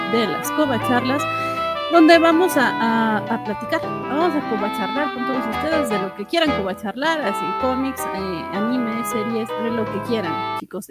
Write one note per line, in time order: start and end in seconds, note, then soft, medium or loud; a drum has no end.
0.00 0.23 B2 medium
0.00 0.23 D3 medium
0.00 0.24 G#3 medium
0.00 0.24 B3 medium
0.00 0.44 B3 medium
0.00 0.24 D4 medium
0.00 0.24 E4 loud
0.00 0.45 G#4 loud
0.06 0.59 B1 medium
0.25 0.43 B3 medium
0.25 muted steel-string acoustic guitar stroke medium
0.43 0.82 D4 medium
0.43 0.81 D4 medium
0.43 0.82 B4 loud
0.62 1.51 A1 loud
0.62 0.81 D3 soft
0.62 0.81 G#3 soft
0.62 0.81 B3 medium
0.62 0.80 E4 medium
0.80 1.00 D3 medium
0.80 1.00 G#3 medium
0.80 1.00 B3 medium
0.80 1.00 E4 medium
0.80 1.01 F4 medium
0.80 1.18 G4 medium
0.80 1.01 D5 loud
0.99 1.37 E3 medium
0.99 1.37 G3 medium
0.99 1.38 C4 medium
0.99 1.17 E4 loud
0.99 1.39 E4 medium
0.99 1.18 C5 loud
1.18 1.56 C4 medium
1.18 1.54 G4 loud
1.18 1.54 E5 loud
1.38 1.75 E3 medium
1.38 1.75 G3 medium
1.38 1.75 C4 medium
1.38 1.76 E4 loud
1.55 2.10 E2 medium
1.55 1.94 E4 medium
1.55 1.74 G4 medium
1.55 1.73 E5 loud
1.75 1.95 G4 medium
1.75 1.95 D5 loud
1.75 muted steel-string acoustic guitar stroke medium
1.94 2.31 E4 medium
1.94 2.31 G4 medium
1.94 2.32 C5 loud
2.13 3.02 E2 loud
2.13 2.31 E3 soft
2.13 2.32 G3 medium
2.13 2.32 C4 medium
2.13 2.31 E4 soft
2.31 2.51 G3 medium
2.31 2.51 C4 medium
2.31 3.41 D4 medium
2.31 2.50 D4 medium
2.31 2.50 E4 medium
2.31 3.41 B4 loud
2.51 2.87 B2 medium
2.51 2.88 D3 medium
2.51 2.88 G#3 medium
2.51 2.88 B3 medium
2.51 2.89 E4 medium
2.88 3.25 B2 medium
2.88 3.25 D3 loud
2.88 3.25 G#3 loud
2.88 3.25 B3 loud
2.88 3.25 D4 medium
2.88 3.26 E4 loud
3.08 3.60 B1 medium
3.26 3.45 B3 medium
3.26 muted steel-string acoustic guitar stroke medium
3.45 3.82 D4 medium
3.63 4.52 A1 loud
3.63 3.82 D3 soft
3.63 3.82 G#3 soft
3.63 3.82 B3 medium
3.63 3.82 E4 medium
3.83 4.01 D3 medium
3.83 4.02 G#3 medium
3.83 4.01 B3 medium
3.83 4.01 E4 medium
3.83 4.19 G4 medium
4.01 4.38 E3 medium
4.01 4.39 G3 medium
4.01 4.42 G3 loud
4.01 4.39 C4 medium
4.01 4.39 E4 medium
4.01 4.43 E4 medium
4.21 4.57 C4 medium
4.39 4.76 E3 medium
4.39 4.76 G3 medium
4.39 4.59 C4 medium
4.39 4.76 C4 loud
4.39 4.77 E4 loud
4.39 4.62 G4 loud
4.58 5.11 E2 medium
4.58 4.99 C4 loud
4.58 4.95 E4 medium
4.58 5.00 A4 loud
4.77 muted steel-string acoustic guitar stroke medium
4.96 5.16 B3 medium
4.96 5.32 G4 medium
4.96 5.16 G4 loud
5.15 5.50 E2 medium
5.15 5.33 E3 soft
5.15 5.33 G3 soft
5.15 5.33 C4 medium
5.15 5.37 C4 medium
5.15 5.32 E4 soft
5.15 5.38 G4 loud
5.33 5.52 G3 medium
5.33 5.53 B3 medium
5.33 5.52 C4 medium
5.33 5.51 D4 medium
5.33 5.52 E4 medium
5.33 5.52 G#4 medium
5.52 5.67 E2 loud
5.52 5.64 E3 loud
5.52 5.64 G#3 medium
5.52 5.65 B3 loud
5.52 5.64 B3 loud
5.52 5.65 B3 loud
5.52 5.65 D4 medium
5.52 5.65 E4 medium
5.52 5.62 G#4 loud
5.71 5.85 E2 medium
5.71 5.83 E3 medium
5.71 5.84 G#3 medium
5.71 5.84 B3 loud
5.71 5.83 B3 medium
5.71 5.83 D4 loud
5.71 5.83 E4 loud
5.71 5.81 G#4 loud
5.90 6.04 E2 loud
5.90 6.03 E3 loud
5.90 6.03 G#3 loud
5.90 6.02 B3 loud
5.90 6.03 B3 loud
5.90 6.02 D4 loud
5.90 6.02 E4 medium
5.90 5.99 G#4 loud
6.46 6.61 E2 loud
6.46 6.59 E3 medium
6.46 6.59 G#3 medium
6.46 6.58 B3 loud
6.46 6.59 B3 loud
6.46 6.60 B3 loud
6.46 6.59 D4 loud
6.46 6.59 E4 loud
6.46 6.56 G#4 loud
7.03 7.21 E3 medium
7.03 7.22 G3 medium
7.03 7.22 C4 medium
7.03 7.21 E4 medium
7.03 7.22 G4 medium
7.22 7.79 G3 medium
7.22 7.78 C4 medium
7.22 7.80 E4 medium
7.22 7.59 G4 medium
7.22 7.82 A4 loud
7.60 8.12 E2 loud
7.60 7.96 C4 medium
7.80 7.97 G4 medium
7.80 muted steel-string acoustic guitar stroke medium
7.98 8.20 D#4 medium
7.98 8.16 G4 medium
8.16 9.05 E2 medium
8.16 8.35 E3 soft
8.16 8.35 G3 medium
8.16 8.35 C4 soft
8.16 8.34 E4 soft
8.16 8.57 E4 medium
8.16 8.53 C5 medium
8.36 8.55 G3 medium
8.36 8.54 C4 medium
8.36 8.54 E4 medium
8.54 8.72 B2 medium
8.54 8.73 D3 medium
8.54 8.73 G#3 medium
8.54 8.73 B3 medium
8.54 8.91 D4 medium
8.54 8.72 E4 medium
8.54 8.76 G4 medium
8.73 9.29 D3 medium
8.73 9.29 G#3 medium
8.73 9.29 B3 medium
8.73 9.30 E4 medium
8.73 9.32 G#4 loud
8.92 9.10 G#4 medium
9.11 9.63 B1 medium
9.11 9.29 B4 medium
9.30 9.48 G4 medium
9.30 9.48 G#4 medium
9.30 muted steel-string acoustic guitar stroke medium
9.48 9.71 D#4 medium
9.48 9.85 B4 medium
9.67 10.56 A1 medium
9.67 9.85 D3 soft
9.67 9.85 G#3 soft
9.67 9.85 B3 medium
9.67 9.84 E4 soft
9.67 10.08 E4 medium
9.85 10.03 D3 medium
9.85 10.04 G#3 medium
9.85 10.04 B3 medium
9.85 10.04 E4 medium
9.85 10.23 C5 medium
10.04 10.22 E3 medium
10.04 10.23 G3 medium
10.04 10.23 C4 medium
10.04 10.22 E4 medium
10.04 10.24 G4 medium
10.23 10.60 G3 medium
10.23 10.60 C4 medium
10.23 10.60 E4 medium
10.23 10.60 G4 medium
10.23 10.60 A4 loud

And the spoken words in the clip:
de las Cobacharlas, donde vamos a, a, platicar, vamos a cobacharlar con todos ustedes de lo que quieran cobacharlar, así cómics, eh, anime, series, de lo que quieran, chicos.